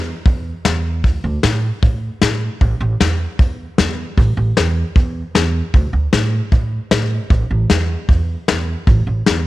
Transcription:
0.00 0.12 E2 loud
0.25 0.51 E2 medium
0.25 kick loud
0.25 open hi-hat medium
0.65 1.04 E2 medium
0.65 snare loud
0.65 open hi-hat medium
1.04 1.17 D2 medium
1.04 kick loud
1.04 open hi-hat medium
1.24 1.36 D2 loud
1.43 1.68 A2 loud
1.43 snare loud
1.43 open hi-hat medium
1.83 2.08 A2 medium
1.83 kick loud
1.83 open hi-hat soft
2.21 2.47 A2 medium
2.21 snare loud
2.61 2.73 A1 medium
2.61 kick loud
2.61 open hi-hat soft
2.80 2.93 A1 loud
3.00 3.25 E2 medium
3.00 snare loud
3.00 open hi-hat medium
3.39 3.64 E2 medium
3.39 kick loud
3.39 open hi-hat medium
3.78 4.03 E2 medium
3.78 snare loud
3.78 open hi-hat medium
4.18 4.30 A1 loud
4.18 kick loud
4.18 open hi-hat medium
4.37 4.49 A1 loud
4.57 4.82 E2 loud
4.57 snare loud
4.57 open hi-hat medium
4.96 5.21 E2 medium
4.96 kick loud
4.96 open hi-hat soft
5.35 5.60 E2 medium
5.35 snare loud
5.74 5.86 D2 loud
5.74 kick loud
5.74 open hi-hat soft
5.93 6.06 D2 medium
6.13 6.38 A2 loud
6.13 snare loud
6.13 open hi-hat medium
6.52 6.77 A2 medium
6.52 kick loud
6.52 open hi-hat medium
6.91 7.16 A2 medium
6.91 snare loud
6.91 open hi-hat medium
7.30 7.43 A1 medium
7.30 kick loud
7.30 open hi-hat soft
7.51 7.63 A1 medium
7.70 7.95 E2 loud
7.70 snare loud
8.09 8.34 E2 medium
8.09 kick loud
8.09 open hi-hat soft
8.48 8.73 E2 medium
8.48 snare loud
8.48 open hi-hat soft
8.87 9.00 A1 loud
8.87 kick loud
8.87 open hi-hat soft
9.07 9.19 A1 medium
9.26 9.46 E2 loud
9.26 snare loud

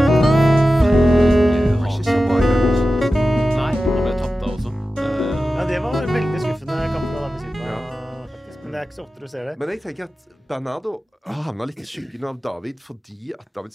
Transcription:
0.00 0.16 C#2 medium
0.07 0.20 B2 medium
0.07 0.54 E3 medium
0.07 0.54 A#3 medium
0.07 0.21 D#4 medium
0.07 0.55 F#4 medium
0.07 0.54 D#5 medium
0.20 0.76 G#1 medium
0.20 0.82 C#3 medium
0.20 0.84 E4 loud
0.20 open hi-hat soft
0.57 closed hi-hat medium
0.79 1.90 E2 medium
0.79 0.91 G#2 medium
0.79 1.91 G#3 loud
0.79 kick medium
0.79 open hi-hat soft
0.92 1.26 E1 medium
0.92 1.94 E3 medium
0.92 1.95 A#3 medium
0.92 1.95 D#4 medium
0.92 1.95 F#4 medium
0.92 open hi-hat soft
1.06 snare soft
1.18 snare soft
1.29 1.63 C2 medium
1.29 closed hi-hat soft
1.53 open hi-hat soft
1.66 2.36 G#1 medium
1.66 open hi-hat soft
2.03 2.25 F#2 medium
2.03 2.26 A#3 medium
2.03 closed hi-hat medium
2.27 2.40 F#2 medium
2.27 2.40 A#3 medium
2.27 open hi-hat soft
2.39 2.95 E1 medium
2.39 2.96 G#2 medium
2.39 2.60 G3 medium
2.39 2.96 B3 medium
2.39 2.60 C4 medium
2.39 2.61 F4 medium
2.39 2.61 A4 medium
2.39 open hi-hat soft
2.63 3.41 F#3 medium
2.63 3.41 B3 medium
2.63 3.42 E4 medium
2.63 3.42 G#4 medium
2.76 closed hi-hat soft
2.99 3.07 A#2 medium
2.99 3.07 C#4 medium
2.99 muted upright bass stroke soft
2.99 open hi-hat soft
3.12 3.82 G#1 medium
3.12 3.76 B2 medium
3.12 3.76 D#4 loud
3.12 open hi-hat soft
3.36 snare soft
3.50 closed hi-hat medium
3.73 4.54 D#2 medium
3.73 4.54 F#3 medium
3.73 snare medium
3.73 ride medium
3.85 4.55 E1 medium
3.85 4.07 F#3 medium
3.85 4.07 B3 medium
3.85 4.07 E4 medium
3.85 4.07 G#4 medium
4.23 closed hi-hat medium
4.46 snare medium
4.58 5.28 G#1 medium
4.58 open hi-hat soft
4.96 5.34 G#2 medium
4.96 5.35 C#4 medium
4.96 closed hi-hat medium
5.18 5.31 F#3 medium
5.18 5.31 B3 medium
5.18 5.32 E4 medium
5.18 5.32 B4 medium
5.18 open hi-hat soft
5.31 6.02 C#2 medium
5.31 5.92 B2 medium
5.31 5.93 D#4 medium
5.31 open hi-hat soft
5.69 closed hi-hat medium
5.92 5.99 C#3 medium
5.92 6.40 F#3 medium
5.92 6.40 B3 medium
5.92 5.99 E4 medium
5.92 6.40 G#4 medium
5.92 6.40 E5 medium
5.92 open hi-hat soft
6.05 6.75 G#1 medium
6.05 6.40 D#3 medium
6.05 6.41 F#4 medium
6.05 open hi-hat soft
6.41 6.52 B2 medium
6.41 6.54 D#4 medium
6.41 closed hi-hat medium
6.66 7.41 C#3 medium
6.66 7.42 E4 loud
6.66 open hi-hat soft
6.78 7.48 E1 medium
6.78 open hi-hat soft
6.92 snare soft
7.02 7.14 F#3 medium
7.02 7.14 B3 medium
7.02 7.15 E4 medium
7.02 7.15 G#4 medium
7.02 snare soft
7.16 closed hi-hat medium
7.39 7.52 D#3 medium
7.39 7.53 F#4 medium
7.39 open hi-hat soft
7.52 8.22 G#1 medium
7.52 7.86 E3 medium
7.52 7.87 G#4 loud
7.52 open hi-hat soft
7.89 8.27 G#2 medium
7.89 8.28 B3 medium
7.89 closed hi-hat medium
8.12 snare soft
8.12 open hi-hat soft
8.25 8.81 C#2 medium
8.25 8.99 G#2 medium
8.25 9.00 C#4 loud
8.25 open hi-hat soft
8.48 8.61 E3 medium
8.48 8.61 A#3 medium
8.48 8.61 D#4 medium
8.48 8.61 F#4 medium
8.62 closed hi-hat medium
8.85 8.98 B1 medium
8.98 9.68 G#2 medium
8.98 9.33 B2 medium
8.98 9.34 D#4 medium
8.98 open hi-hat soft
9.35 9.46 C#3 medium
9.35 9.47 E4 medium
9.35 closed hi-hat medium
9.58 10.78 B2 medium
9.58 10.06 E3 medium
9.58 10.06 A#3 medium
9.58 10.06 D#4 medium
9.58 10.79 D#4 medium
9.58 10.06 F#4 medium
9.58 open hi-hat soft
9.71 10.27 C#2 medium
9.71 open hi-hat soft
10.08 closed hi-hat medium
10.30 10.44 G#2 medium
10.30 10.79 E3 medium
10.30 10.79 F#3 medium
10.30 10.79 B3 medium
10.30 10.79 G#4 medium
10.30 open hi-hat soft
10.45 11.15 G#1 medium
10.45 snare soft
10.69 snare medium
10.81 snare medium
11.06 snare medium

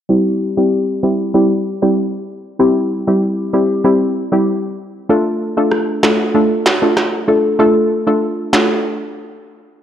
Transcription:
0.09 0.53 G3 medium
0.09 0.53 C4 medium
0.09 0.53 E4 medium
0.09 0.54 G4 loud
0.57 1.00 G3 medium
0.57 1.00 C4 medium
0.57 1.00 E4 medium
0.57 1.00 G4 medium
1.03 1.32 G3 medium
1.03 1.32 C4 medium
1.03 1.32 E4 medium
1.03 1.32 G4 medium
1.34 1.52 G3 medium
1.34 1.52 C4 medium
1.34 1.52 E4 medium
1.34 1.52 G4 loud
1.82 1.98 G3 medium
1.82 1.98 C4 medium
1.82 1.98 E4 medium
1.82 1.98 G4 medium
2.59 3.03 G3 medium
2.59 3.03 C4 medium
2.59 3.03 E4 medium
2.59 3.03 G4 loud
3.07 3.50 G3 medium
3.07 3.50 C4 medium
3.07 3.50 E4 medium
3.07 3.50 G4 medium
3.53 3.82 G3 medium
3.53 3.82 C4 medium
3.53 3.82 E4 medium
3.53 3.82 G4 medium
3.84 4.02 G3 medium
3.84 4.02 C4 medium
3.84 4.02 E4 medium
3.84 4.02 G4 loud
4.32 4.48 G3 medium
4.32 4.48 C4 medium
4.32 4.48 E4 medium
4.32 4.49 G4 medium
5.09 5.53 A3 medium
5.09 5.53 D4 medium
5.09 5.53 F4 medium
5.09 5.53 A4 loud
5.57 6.00 A3 medium
5.57 6.00 D4 medium
5.57 6.00 F4 medium
5.57 6.00 A4 medium
5.72 cross-stick medium
6.03 6.32 A3 medium
6.03 6.32 D4 medium
6.03 6.32 F4 medium
6.03 6.32 A4 medium
6.03 finger snap medium
6.03 snare loud
6.34 6.52 A3 medium
6.34 6.52 D4 medium
6.34 6.52 F4 medium
6.34 6.52 A4 loud
6.66 finger snap loud
6.66 snare loud
6.82 7.25 A3 medium
6.82 7.25 D4 medium
6.82 7.25 F4 medium
6.82 7.25 A4 medium
6.97 cross-stick medium
6.97 snare medium
7.28 7.57 A3 medium
7.28 7.57 D4 medium
7.28 7.57 F4 medium
7.28 7.57 A4 medium
7.59 8.03 A3 medium
7.59 8.03 D4 medium
7.59 8.03 F4 medium
7.59 8.03 A4 loud
8.07 8.49 A3 medium
8.07 8.50 D4 medium
8.07 8.50 F4 medium
8.07 8.50 A4 medium
8.53 8.82 A3 medium
8.53 8.82 D4 medium
8.53 8.82 F4 medium
8.53 8.82 A4 medium
8.53 finger snap medium
8.53 snare loud

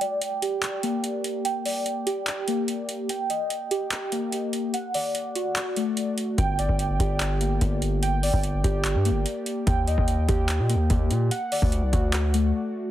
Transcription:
0.00 1.24 D5 medium
0.00 1.04 G5 loud
0.00 closed hi-hat medium
0.22 closed hi-hat medium
0.42 1.65 G4 medium
0.42 closed hi-hat medium
0.63 clap loud
0.63 closed hi-hat medium
0.83 2.06 A#3 medium
0.83 closed hi-hat medium
1.04 closed hi-hat medium
1.24 closed hi-hat medium
1.45 2.68 G5 loud
1.45 closed hi-hat medium
1.65 2.89 D5 medium
1.65 open hi-hat medium
1.86 closed hi-hat medium
2.06 3.09 G4 medium
2.06 closed hi-hat medium
2.27 clap loud
2.27 closed hi-hat medium
2.48 3.09 A#3 medium
2.48 closed hi-hat medium
2.68 closed hi-hat medium
2.89 closed hi-hat medium
3.09 4.33 G5 loud
3.09 closed hi-hat medium
3.30 4.53 D#5 medium
3.30 closed hi-hat medium
3.50 closed hi-hat medium
3.71 4.74 G4 loud
3.71 closed hi-hat medium
3.92 clap loud
3.92 closed hi-hat medium
4.12 4.74 A#3 medium
4.12 closed hi-hat medium
4.32 closed hi-hat medium
4.53 closed hi-hat medium
4.74 5.97 F#5 loud
4.74 closed hi-hat medium
4.94 6.18 D5 medium
4.94 open hi-hat medium
5.15 closed hi-hat medium
5.35 6.38 F#4 medium
5.35 closed hi-hat medium
5.56 clap loud
5.56 closed hi-hat medium
5.76 6.38 A3 medium
5.76 closed hi-hat medium
5.97 closed hi-hat medium
6.18 closed hi-hat medium
6.38 6.68 G1 loud
6.38 7.61 G5 loud
6.38 kick loud
6.38 closed hi-hat medium
6.59 7.82 D5 medium
6.59 closed hi-hat medium
6.69 6.99 G1 loud
6.69 kick medium
6.79 closed hi-hat medium
7.00 7.59 G1 loud
7.00 8.23 G4 medium
7.00 kick loud
7.00 closed hi-hat medium
7.20 clap loud
7.20 closed hi-hat medium
7.41 8.64 A#3 medium
7.41 closed hi-hat medium
7.61 8.30 G1 loud
7.61 kick medium
7.61 closed hi-hat medium
7.82 closed hi-hat medium
8.02 9.26 G5 loud
8.02 closed hi-hat medium
8.23 9.46 D5 medium
8.23 open hi-hat medium
8.33 8.63 G1 loud
8.33 kick medium
8.43 closed hi-hat medium
8.64 8.96 G1 loud
8.64 9.67 G4 loud
8.64 kick loud
8.64 closed hi-hat medium
8.85 clap loud
8.85 closed hi-hat medium
8.95 9.12 G2 loud
9.05 9.67 A#3 medium
9.05 closed hi-hat medium
9.10 9.25 G1 loud
9.26 closed hi-hat medium
9.46 closed hi-hat medium
9.67 9.96 D#2 loud
9.67 10.90 G5 loud
9.67 kick loud
9.67 closed hi-hat medium
9.87 11.11 D#5 medium
9.87 closed hi-hat medium
9.98 10.27 D#2 loud
9.98 kick medium
10.08 closed hi-hat medium
10.28 10.61 D#2 loud
10.28 11.31 G4 loud
10.28 kick loud
10.28 closed hi-hat medium
10.49 clap loud
10.49 closed hi-hat medium
10.59 10.76 A#2 loud
10.69 11.31 A#3 medium
10.69 closed hi-hat medium
10.75 10.89 D#2 loud
10.90 11.12 D#2 loud
10.90 kick medium
10.90 closed hi-hat medium
11.11 11.30 A#2 loud
11.11 closed hi-hat medium
11.31 12.54 F#5 loud
11.31 closed hi-hat medium
11.52 12.75 D5 medium
11.52 open hi-hat medium
11.62 11.84 D2 loud
11.62 kick medium
11.72 closed hi-hat medium
11.83 11.92 C2 loud
11.93 12.52 D2 loud
11.93 12.91 F#4 medium
11.93 kick loud
11.93 closed hi-hat medium
12.13 clap loud
12.13 closed hi-hat medium
12.34 12.91 A3 medium
12.34 closed hi-hat medium

